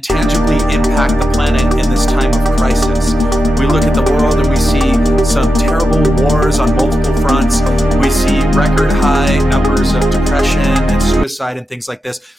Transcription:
0.10 detuned saw bass D#1, analog synth pad D#3 A#3 G4 D5, supersaw synth A#3 D4 D#4 G4 D5, synth pluck G4, closed hi-hat
0.22 synth pluck A#3, closed hi-hat
0.34 synth pluck A#3, closed hi-hat
0.47 closed hi-hat
0.59 synth pluck A#3, closed hi-hat
0.72 synth pluck A#3, closed hi-hat
0.84 synth pluck G4, closed hi-hat
0.97 synth pluck A#3, closed hi-hat
1.09 synth pluck A#3, closed hi-hat
1.22 synth pluck G4, closed hi-hat
1.34 synth pluck A#3, closed hi-hat
1.46 synth pluck A#3, closed hi-hat
1.58 synth pluck A#3, closed hi-hat
1.71 synth pluck G4, closed hi-hat
1.83 synth pluck A#3, closed hi-hat
1.96 synth pluck A#3, closed hi-hat
2.08 synth pluck G4, closed hi-hat
2.21 synth pluck A#3, closed hi-hat
2.33 synth pluck A#3, closed hi-hat
2.46 synth pluck G4, closed hi-hat
2.58 synth pluck A#3, closed hi-hat
2.70 synth pluck A#3, closed hi-hat
2.82 synth pluck G4, closed hi-hat
2.95 synth pluck A#3, closed hi-hat
3.07 synth pluck A#3, closed hi-hat
3.20 synth pluck A#3, closed hi-hat
3.32 synth pluck G4, closed hi-hat
3.45 synth pluck A#3, closed hi-hat
3.57 synth pluck A#3, closed hi-hat
3.69 synth pluck F4, closed hi-hat
3.82 synth pluck A#3, closed hi-hat
3.94 synth pluck A#3, closed hi-hat
4.06 supersaw synth A#3 D4 D#4 G4 D5, synth pluck G4, closed hi-hat
4.19 synth pluck A#3, closed hi-hat
4.31 synth pluck A#3, closed hi-hat
4.44 closed hi-hat
4.56 synth pluck A#3, closed hi-hat
4.69 synth pluck A#3, closed hi-hat
4.81 synth pluck G4, closed hi-hat
4.93 synth pluck A#3, closed hi-hat
5.06 synth pluck A#3, closed hi-hat
5.18 synth pluck G4, closed hi-hat
5.30 synth pluck A#3, closed hi-hat
5.43 synth pluck A#3, closed hi-hat
5.55 synth pluck A#3, closed hi-hat
5.68 synth pluck G4, closed hi-hat
5.80 synth pluck A#3, closed hi-hat
5.93 synth pluck A#3, closed hi-hat
6.05 synth pluck G4, closed hi-hat
6.18 synth pluck A#3, closed hi-hat
6.30 synth pluck A#3, closed hi-hat
6.42 synth pluck G4, closed hi-hat
6.54 synth pluck A#3, closed hi-hat
6.67 synth pluck A#3, closed hi-hat
6.79 synth pluck D#4, closed hi-hat
6.92 synth pluck A#3, closed hi-hat
7.04 synth pluck A#3, closed hi-hat
7.17 synth pluck A#3, closed hi-hat
7.29 synth pluck C4, closed hi-hat
7.41 synth pluck A#3, closed hi-hat
7.53 synth pluck A#3, closed hi-hat
7.66 synth pluck C4, closed hi-hat
7.78 synth pluck A#3, closed hi-hat
7.91 synth pluck A#3, closed hi-hat
8.03 detuned saw bass D#1, analog synth pad G#3 C4 F4, supersaw synth C4 D#4 F4 G#4 D#5, synth pluck G#4, closed hi-hat
8.16 synth pluck G#3, closed hi-hat
8.28 synth pluck G#3, closed hi-hat
8.41 closed hi-hat
8.53 synth pluck G#3, closed hi-hat
8.65 synth pluck G#3, closed hi-hat
8.77 synth pluck G#4, closed hi-hat
8.90 synth pluck G#3, closed hi-hat
9.02 synth pluck G#3, closed hi-hat
9.15 synth pluck G#4, closed hi-hat
9.27 synth pluck G#3, closed hi-hat
9.40 synth pluck G#3, closed hi-hat
9.52 synth pluck G#3, closed hi-hat
9.65 synth pluck G#4, closed hi-hat
9.77 synth pluck G#3, closed hi-hat
9.89 synth pluck G#3, closed hi-hat
10.01 synth pluck G#4, closed hi-hat
10.14 synth pluck G#3, closed hi-hat
10.26 synth pluck G#3, closed hi-hat
10.39 synth pluck G#4, closed hi-hat
10.51 synth pluck G#3, closed hi-hat
10.64 synth pluck G#3, closed hi-hat
10.76 synth pluck G#4, closed hi-hat
10.89 synth pluck G#3, closed hi-hat
11.01 synth pluck G#3, closed hi-hat
11.13 synth pluck G#3, closed hi-hat

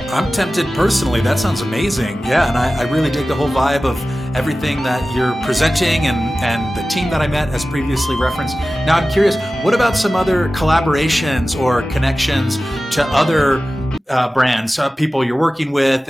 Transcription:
Already playing: upright bass A#2
0.00 clean electric guitar C3 G3, lead electric guitar C5
0.24 upright bass A#2, lead electric guitar A#4
0.38 upright bass A2, clean electric guitar C3 A3, lead electric guitar G4
0.64 upright bass A2, clean electric guitar C3 A3, lead electric guitar E4
0.77 upright bass C2, clean electric guitar C3 G3
1.04 upright bass C2
1.17 upright bass G2, clean electric guitar C3 A3
1.43 upright bass G2, clean electric guitar C3 A3
1.56 upright bass A2, clean electric guitar C3 G3
1.83 upright bass A2
1.96 upright bass A#2, clean electric guitar C3 A3
2.23 upright bass A#2, clean electric guitar C3 A3, lead electric guitar G5
2.37 upright bass F1, clean electric guitar F2 C3, lead electric guitar F5
2.62 upright bass F1
2.76 upright bass C2, clean electric guitar F2 D3
2.80 lead electric guitar D#5
3.02 clean electric guitar F2 D3
3.06 lead electric guitar C5
3.16 upright bass D#2, clean electric guitar F2 C3, lead electric guitar G4
3.42 upright bass D#2, lead electric guitar C4
3.55 upright bass D2, clean electric guitar F2 D3
3.81 upright bass D2, clean electric guitar F2 D3
3.95 upright bass C2, clean electric guitar C3 G3
4.21 upright bass C2
4.35 upright bass G2, clean electric guitar C3 A3
4.61 upright bass G2, clean electric guitar C3 A3
4.74 upright bass A2, clean electric guitar C3 G3
4.78 lead electric guitar A#5
5.01 upright bass A2
5.14 upright bass A#2, clean electric guitar C3 A3
5.19 lead electric guitar G5
5.40 upright bass A#2, clean electric guitar C3 A3
5.45 lead electric guitar D#5
5.54 upright bass G1, clean electric guitar G2 D3
5.59 lead electric guitar F5
5.81 upright bass G1
5.86 lead electric guitar D#5
5.94 upright bass D2, clean electric guitar G2 E3
6.00 lead electric guitar G5
6.21 clean electric guitar G2 E3
6.34 upright bass F2, clean electric guitar G2 D3
6.60 upright bass F2
6.74 upright bass E2, clean electric guitar G2 E3
7.00 upright bass E1, clean electric guitar G2 E3
7.13 upright bass F1, clean electric guitar F2 C3
7.40 upright bass F1
7.53 upright bass C2, clean electric guitar F2 D3
7.80 upright bass C2, clean electric guitar F2 D3
7.93 upright bass D2, clean electric guitar F2 C3, lead electric guitar C6
8.19 upright bass D2
8.32 upright bass D#2, clean electric guitar F2 D3, lead electric guitar G5
8.58 upright bass D#2, clean electric guitar F2 D3
8.63 lead electric guitar D#5
8.71 upright bass C2, clean electric guitar C3 G3
8.76 lead electric guitar D#5
8.99 upright bass C2, lead electric guitar D#5
9.13 upright bass G2, clean electric guitar C3 A3
9.17 lead electric guitar E5
9.40 clean electric guitar C3 A3
9.53 upright bass A#2, clean electric guitar C3 G3
9.79 upright bass A#2
9.92 upright bass A2, clean electric guitar C3 A3
10.18 upright bass F#1, clean electric guitar C3 A3
10.32 upright bass G1, clean electric guitar G2 D3
10.59 upright bass G1
10.71 upright bass D2, clean electric guitar G2 E3
10.98 upright bass D2, clean electric guitar G2 E3
11.12 upright bass E2, clean electric guitar G2 D3
11.37 upright bass E2
11.51 upright bass F2, clean electric guitar G2 E3
11.77 upright bass F2, clean electric guitar G2 E3
11.91 upright bass C2, clean electric guitar C3 G3
12.17 upright bass C2
12.31 upright bass G2, clean electric guitar C3 A3, lead electric guitar D#4
12.59 clean electric guitar C3 A3, lead electric guitar G4
12.71 upright bass A#2, clean electric guitar C3 G3
12.76 lead electric guitar A#4
12.98 upright bass A#2
13.02 lead electric guitar C5
13.11 upright bass A2, clean electric guitar C3 A3
13.16 lead electric guitar C5
13.37 upright bass A2, clean electric guitar C3 A3
13.50 upright bass C2, clean electric guitar C3 G3
13.78 upright bass C2
13.91 upright bass G2, clean electric guitar C3 A3, lead electric guitar D#4

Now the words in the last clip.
I'm tempted personally. That sounds amazing. Yeah, and I, I, really dig the whole vibe of everything that you're presenting and and the team that I met as previously referenced. Now I'm curious, what about some other collaborations or connections to other uh, brands, uh, people you're working with?